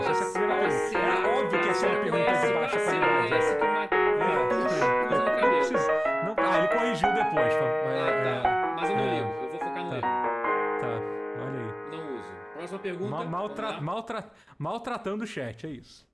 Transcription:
<<
  \new Staff \with { instrumentName = "Grand piano" } { \time 4/4 \key dis \phrygian \tempo 4 = 94 ais'8 gis'16 fis'16 gis'8 ais'8 b'4 cis''8 d''8~ | d''4 ais'8 b'8 ais'8 gis'8 ais'16 b'16 cis''16 dis''16 | b'8 cis''16 dis''16 b'8 cis''16 dis''16 e''8 cis''16 dis''16 e''8 fis''16 gis''16 | dis''4 e''8 fis''8 g''4 gis''8 ais''8 |
<dis gis bis''>1 | }
  \new Staff \with { instrumentName = "Grand piano" } { \clef bass \time 4/4 \key dis \phrygian fis8 fis16 gis16 dis8 eis16 fis16 gis8 eis16 fis16 gis8 ais16 b16 | ais8 gis16 fis16 eis8 dis16 d16 dis8 fis16 gis16 fis4 | b,4 cis8 dis8 cis8 e8 dis8 cis8 | dis4 gis8 fis16 e16 dis4 cis8 b,16 ais,16 |
gis,1 | }
>>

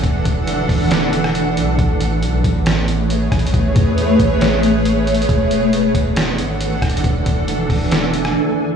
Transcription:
<<
  \new Staff \with { instrumentName = "Ambient pad" } { \time 4/4 \key a \major \tempo 4 = 137 <e d' a' fis''>1 | <a gis' b' cis''>1~ | <a gis' b' cis''>1 | <e d' a'>1~ |
<e d' a'>1 | }
  \new Staff \with { instrumentName = "808-style bass" } { \clef bass \time 4/4 \key a \major e,,8 e,,4 e,,2 b,,8 | a,,4 b,,8 a,,2 a,,8 | a,,8 e,4 a,,2~ a,,8 | e,,4. e,,4 gis,,4 e,,8 |
e,,8 e,,4 e,,4. r4 | }
  \new DrumStaff \with { instrumentName = "Drums" } \drummode { \time 4/4 <hh bd>8 <hh bd>8 hh8 <hho bd>8 <hh sn>8 hh16 ss16 hh8 hh8 | <hh bd>8 hh8 hh8 <hh bd>8 <hh sn>8 hh8 \tuplet 3/2 { hh16 r16 r16 <hh bd ss>16 hh16 hh16 } | <hh bd>8 <hh bd>8 hh8 <hh bd>8 <hh sn>8 hh8 \tuplet 3/2 { hh16 r16 r16 hh16 hh16 hh16 } | <hh bd>8 hh8 hh8 <hh bd>8 <hh sn>8 hh8 \tuplet 3/2 { hh16 r16 r16 <hh bd ss>16 hh16 hh16 } |
<hh bd>8 <hh bd>8 hh8 <hho bd>8 <hh sn>8 hh16 ss16 r4 | }
>>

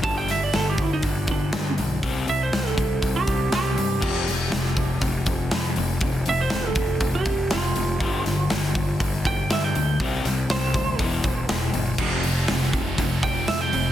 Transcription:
<<
  \new Staff \with { instrumentName = "Lead electric guitar" } { \time 4/4 \key f \lydian \tempo 4 = 121 a''16 g''16 e''16 d''16 a'16 g'16 e'16 dis'16 d'8 d'4 r8 | r8 e''16 c''8 a'4 g'8. g'4~ | g'2 r2 | r8 e''16 c''8 a'4 g'8. f'4~ |
f'2 r8 g''8 e''16 g''8.~ | g''4 c''4 r2 | r2 r8 g''8 e''16 g''8. | }
  \new Staff \with { instrumentName = "Distorted electric guitar" } { \clef bass \time 4/4 \key f \lydian r1 | r1 | r1 | r1 |
r1 | r1 | <f, c f>2~ <f, c f>8 <f, c f>8 <f, c f>4 | }
  \new Staff \with { instrumentName = "Overdriven electric guitar" } { \clef bass \time 4/4 \key f \lydian <g, d g>8 <g, d>8 <g, d>8 <g, d>8 <g, d>8 <g, d>8 <g, d>8 <g, d>8 | <c g c'>8 <c g>8 <c g>8 <c g>8 <c g>8 <c g>8 <c g>8 <c g>8 | <f, c f>8 <f, c>8 <f, c>8 <f, c>8 <f, c>8 <f, c>8 <f, c>8 <f, c>8 | <f, c>8 <f, c>8 <f, c>8 <f, c>8 <f, c>8 <f, c>8 <f, c>8 <f, c>8 |
<g, d g>8 <g, d>8 <g, d>8 <g, d>8 <g, d>8 <g, d>8 <g, d>8 <g, d>8 | <c g c'>8 <c g>8 <c g>8 <c g>8 <e, b, e>8 <e, b,>8 <e, b,>8 <e, b,>8 | <f, c f>8 <f, c>8 <f, c>8 <f, c>8 <f, c>8 <f, c>8 <f, c>8 <f, c>8 | }
  \new Staff \with { instrumentName = "Overdriven electric guitar" } { \clef bass \time 4/4 \key f \lydian r1 | r1 | r1 | r1 |
r1 | r1 | <f, c f>8 <f, c>8 <f, c>8 <f, c>8 <f, c>8 <f, c>8 <f, c>8 <f, c>8 | }
  \new Staff \with { instrumentName = "Fingered electric bass" } { \clef bass \time 4/4 \key f \lydian g,,4 g,,4 g,,4 g,8 b,,8 | c,8 c,8 c,8 c,8 c,8 c,8 c,8 g,8 | f,,4 f,,4 f,,4 f,8 f,,8 | f,,8 f,,8 f,,8 f,,8 f,,8 f,,8 f,,8 f,,8 |
g,,4 g,,4 g,,4 g,8 d,8 | c,8 c,8 c,8 d,8 e,,8 e,,8 e,,8 g,,8 | f,,4 f,,4 f,,4 f,8 f,,8 | }
  \new DrumStaff \with { instrumentName = "Drums" } \drummode { \time 4/4 <hho bd>8 <hho sn>8 <hho sn>8 <hho bd>8 <hho bd>8 <hho bd>8 <hho sn>8 hho8 | <hho bd>8 hho8 <hho sn>16 sn16 <hho bd>8 <hho bd>8 <hho bd>8 <hho sn>8 hho8 | <cymc bd>8 <hho sn>8 <hho sn>16 sn16 <hho bd>8 <hho bd>8 <hho bd>8 <hho sn>8 hho8 | <hho bd>8 hho8 <hho sn>8 <hho bd>8 <hho bd>8 <hho bd>8 <hho sn>8 hho8 |
<hho bd>8 <hho sn>8 <hho sn>16 sn16 <hho bd>8 <hho bd>8 <hho bd>8 <hho sn>8 hho8 | <hho bd>8 <hho sn>8 <hho sn>8 <hho bd>8 <hho bd>8 <hho bd>8 <hho sn>8 hho8 | <cymc bd>8 hho8 <hho sn>16 sn16 <hho bd>8 <hho bd>8 <hho bd>8 <hho sn>8 hho8 | }
>>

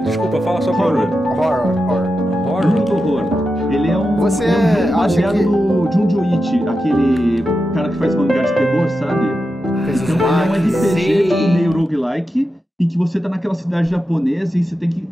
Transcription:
\new Staff \with { instrumentName = "Felt piano" } { \time 3/4 \key e \minor \tempo 4 = 108 << { cis''16 a''16 b'16 a''16 cis''16 a''16 b'16 a''16 cis''16 a''16 b'16 a''16 | cis''16 gis''16 ais'16 gis''16 cis''16 gis''16 ais'16 gis''16 cis''16 gis''16 ais'16 gis''16 | d''16 fis''16 a'16 fis''16 d''16 fis''16 a'16 fis''16 d''16 fis''16 a'16 fis''16 | c''16 g''16 a'16 g''16 c''16 g''16 a'16 g''16 c''16 g''16 a'16 g''16 |
g'4 a'4 b'8 c''16 d''16 | c''4 g'2 | a'4 b'4 d''4 | } \\ { a,8 cis'8 <b cis'>8 cis'8 <b cis'>8 cis'8 | fis,8 cis'8 <ais cis'>8 cis'8 <ais cis'>8 cis'8 | d,8 d'8 <a d'>8 d'8 <a d'>8 d'8 | f,8 c'8 <a c'>8 c'8 <a c'>8 c'8 |
e,4 <g e' g'>4 <g e' g'>4 | c4 <g e'>4 <g e' g'>4 | e4 <g e' g'>4 <g e' g'>4 | } >> }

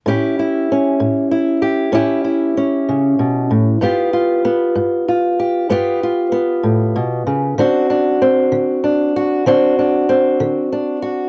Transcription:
\new Staff \with { instrumentName = "Steel-string acoustic guitar" } { \time 12/8 \key a \mixolydian \tempo 4. = 64 << { <cis' e' g'>8 e'8 cis'4 e'8 g'8 <cis' e' g'>8 e'8 cis'2 | <b f' g'>8 f'8 b4 f'8 g'8 <b f' g'>8 f'8 b2 | <c' d' fis'>8 d'8 c'4 d'8 fis'8 <c' d' fis'>8 d'8 c'4 d'8 fis'8 | } \\ { a,4 r8 a,4 r8 a,4 r8 cis8 b,8 a,8 | g,4 r8 g,4 r8 g,4 r8 a,8 b,8 cis8 | d4 r8 d4 r8 d4 r8 d4 r8 | } >> }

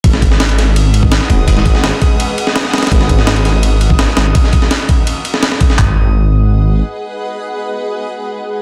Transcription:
<<
  \new Staff \with { instrumentName = "Synth texture" } { \time 4/4 \key gis \minor \tempo 4 = 167 dis'''1~ | dis'''1~ | dis'''1~ | dis'''1 |
r1 | r1 | }
  \new Staff \with { instrumentName = "Ambient pad" } { \time 4/4 \key gis \minor <gis' b' dis'' fis''>1~ | <gis' b' dis'' fis''>1 | <fis' ais' dis'' fis''>1 | r1 |
<gis' b' dis'' fis''>1~ | <gis' b' dis'' fis''>1 | }
  \new Staff \with { instrumentName = "Detuned saw bass" } { \clef bass \time 4/4 \key gis \minor gis,,2. r8 gis,,8~ | gis,,4 gis,,8 r2 r8 | gis,,2. r8 gis,,8 | r1 |
gis,,2. r4 | r1 | }
  \new DrumStaff \with { instrumentName = "Drums" } \drummode { \time 4/4 <bd cymr>16 sn16 <bd cymr>16 sn16 <cymr sn>16 cymr16 <cymr sn>8 cymr8 cymr16 bd16 <cymr sn>16 sn16 <bd cymr>8 | <bd cymr>16 sn16 <bd cymr>16 sn16 <cymr sn>8 <bd cymr>8 cymr8 cymr16 sn16 <cymr sn>16 sn16 <cymr sn>32 <cymr sn>32 <cymr sn>32 <cymr sn>32 | <bd cymr>16 sn16 <bd cymr>16 sn16 <cymr sn>16 cymr16 <cymr sn>8 cymr8 cymr16 bd16 <cymr sn>16 sn16 <cymr sn>8 | <bd cymr>16 sn16 <bd cymr>16 sn16 <cymr sn>8 <bd cymr>8 cymr8 cymr16 sn16 <cymr sn>16 sn16 <bd cymr>16 sn16 |
<hc bd tomfh>4 r4 r4 r4 | r4 r4 r4 r4 | }
>>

